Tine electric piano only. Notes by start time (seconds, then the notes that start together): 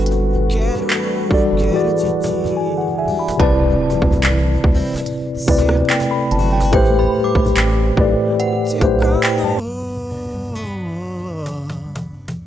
Already playing: G3 D4 F#4 A4 B4
1.30 G3 D4 F#4 A4
1.34 D5
1.71 E3 E4 F#4 G#4
1.76 D5
2.57 G#5
2.78 F#5
2.98 E5 G#5
3.19 B5
3.38 C3 C4 E4 B4
3.42 D5
5.46 C3 C4 E4 B4
5.51 D5
5.90 G5
6.11 B5
6.32 A5
6.53 G5
6.71 A2 A3 G4 B4
6.76 C5
7.96 A2 A3 G4 B4
8.01 D5
8.79 A2 A3 G4 B4
8.84 C5
9.23 G5
9.44 A5